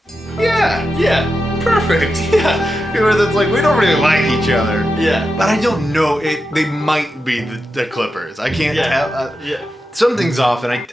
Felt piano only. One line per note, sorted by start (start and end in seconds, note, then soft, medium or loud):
0.38 2.01 E5 soft
0.38 2.01 E6 soft
2.60 4.24 G5 soft
2.60 4.25 G6 soft
4.29 5.65 D6 soft
6.53 8.17 E6 soft
8.78 10.42 G5 soft
8.78 10.42 G6 soft
10.74 10.85 C7 soft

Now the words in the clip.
Yeah. Yeah, Perfect. yeah, You know, that's like we don't really like each other, yeah, but I don't know. It. They might be the, the Clippers. I can't Yeah. tell. Uh, yeah. something's off, and I.